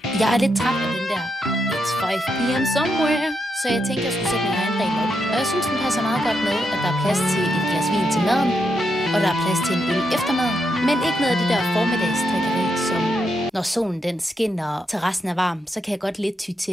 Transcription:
0.04 overdriven electric guitar C3 G3 C4
0.33 overdriven electric guitar C3 G3
0.60 overdriven electric guitar D#3 A#3 D#4, lead electric guitar C5
1.16 lead electric guitar G5
1.43 overdriven electric guitar C3 G3, lead electric guitar E5
1.72 overdriven electric guitar A#3 F4 A#4, lead electric guitar D5
2.00 lead electric guitar E5, muted overdriven electric guitar stroke
2.28 overdriven electric guitar C3 G3 C4, lead electric guitar G5
2.56 overdriven electric guitar C3 G3, lead electric guitar A5
2.84 overdriven electric guitar D#3 A#3 D#4, lead electric guitar G5
3.70 overdriven electric guitar C3 G3
3.97 overdriven electric guitar A#2 F3 A#3
4.26 lead electric guitar G4
4.54 overdriven electric guitar G3, lead electric guitar A4
4.83 overdriven electric guitar A3
5.10 overdriven electric guitar D4, lead electric guitar E5
5.38 overdriven electric guitar G4, lead electric guitar D5
5.66 overdriven electric guitar D4, lead electric guitar D5
5.93 overdriven electric guitar A3
6.16 lead electric guitar A4
6.21 overdriven electric guitar D4
6.25 lead electric guitar B4
6.50 overdriven electric guitar B4, lead electric guitar B4
6.78 overdriven electric guitar D3
7.05 overdriven electric guitar F#3
7.10 lead electric guitar A4
7.35 overdriven electric guitar A3
7.64 overdriven electric guitar D4
7.92 overdriven electric guitar A3
8.19 overdriven electric guitar F#3
8.24 lead electric guitar G4
8.48 overdriven electric guitar A3
8.76 overdriven electric guitar F#4, lead electric guitar A4
9.05 overdriven electric guitar E3, lead electric guitar B4
9.33 overdriven electric guitar E3
9.61 overdriven electric guitar B3, lead electric guitar E5
9.89 overdriven electric guitar E4, lead electric guitar D5
10.17 overdriven electric guitar B3, lead electric guitar D5
10.45 overdriven electric guitar E3
10.73 overdriven electric guitar B3, lead electric guitar B4
11.02 overdriven electric guitar G4, lead electric guitar B4
11.30 overdriven electric guitar F3
11.58 overdriven electric guitar F3, lead electric guitar A4
11.87 overdriven electric guitar A3
12.13 overdriven electric guitar C4
12.43 overdriven electric guitar A3
12.70 overdriven electric guitar F3
12.98 overdriven electric guitar A3
13.27 overdriven electric guitar F4

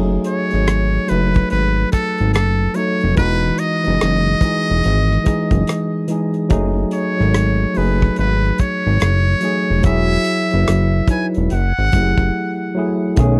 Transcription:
Already playing: analog synth bass F#1, tine electric piano F#3 A3 D#4 G#4
0.24 muted trumpet C#5, closed hi-hat
0.51 analog synth bass G#1, tine electric piano F#3 A3 D#4 G#4, cross-stick, closed hi-hat
0.67 cross-stick, closed hi-hat
1.07 analog synth bass F#1, tine electric piano F#3 A3 D#4, muted trumpet B4, closed hi-hat
1.12 tine electric piano B4
1.34 kick, closed hi-hat
1.50 analog synth bass G#1, muted trumpet B4, closed hi-hat
1.92 muted trumpet A4, kick, cross-stick, closed hi-hat
2.18 analog synth bass G#1, closed hi-hat
2.34 analog synth bass F#1, muted trumpet A4, cross-stick, closed hi-hat
2.74 tine electric piano F#3 A3 D#4, muted trumpet C#5, closed hi-hat
2.78 tine electric piano A4
3.01 analog synth bass F1, closed hi-hat
3.16 analog synth bass E1, tine electric piano E3 G#3 D#4, muted trumpet B4, kick, closed hi-hat
3.20 tine electric piano F#4
3.58 muted trumpet D#5, closed hi-hat
3.83 analog synth bass F#1, tine electric piano E3 G#3 D#4, closed hi-hat
3.88 tine electric piano G#4
4.01 analog synth bass F#1, cross-stick, closed hi-hat
4.41 tine electric piano E3 G#3 D#4, kick, closed hi-hat
4.45 tine electric piano G#4
4.68 analog synth bass E1, closed hi-hat
4.84 analog synth bass G#1, closed hi-hat
5.12 cross-stick
5.24 tine electric piano E3 G#3 D#4, kick, cross-stick, closed hi-hat
5.28 tine electric piano G#4
5.51 analog synth bass F#1, kick, closed hi-hat
5.67 cross-stick, closed hi-hat
6.07 tine electric piano E3 G#3 D#4, closed hi-hat
6.12 tine electric piano G#4
6.34 closed hi-hat
6.49 analog synth bass F#1, tine electric piano F#3 A3 D#4 G#4, kick, closed hi-hat
6.91 muted trumpet C#5, closed hi-hat
7.17 analog synth bass G#1, tine electric piano F#3 A3 D#4 A4, cross-stick
7.34 cross-stick, closed hi-hat
7.74 analog synth bass F#1, tine electric piano F#3 A3 D#4 G#4, muted trumpet B4, open hi-hat
8.02 kick
8.16 analog synth bass G#1, muted trumpet B4, closed hi-hat
8.44 cross-stick
8.58 muted trumpet C#5, kick, cross-stick, closed hi-hat
8.87 analog synth bass G#1
9.00 analog synth bass F#1, cross-stick, closed hi-hat
9.41 tine electric piano F#3 A3 D#4, closed hi-hat
9.45 tine electric piano G#4
9.70 analog synth bass F1
9.83 analog synth bass E1, tine electric piano F#3 E4 F#4, muted trumpet E5, kick, closed hi-hat
9.87 tine electric piano G#4
10.24 closed hi-hat
10.51 analog synth bass F#1, tine electric piano F#3 E4 F#4, closed hi-hat
10.55 tine electric piano B4
10.67 analog synth bass F#1, cross-stick, closed hi-hat
11.08 tine electric piano F#3 D#4 E4, muted trumpet G#5, kick, closed hi-hat
11.12 tine electric piano B4
11.34 analog synth bass E1, closed hi-hat
11.50 analog synth bass F#1, muted trumpet F#5, closed hi-hat
11.78 analog synth bass G#1, cross-stick
11.92 analog synth bass F#1, tine electric piano F#3 A3 E4, kick, closed hi-hat
11.96 tine electric piano G4
12.02 tine electric piano G#4
12.18 analog synth bass F#1, kick
12.75 tine electric piano F#3 A3 E4
12.79 tine electric piano G#4
13.16 analog synth bass B1, tine electric piano D#3 A3 C#4, analog synth pad A3 B3 C#5 D#5 G#5, kick, closed hi-hat
13.20 tine electric piano G#4

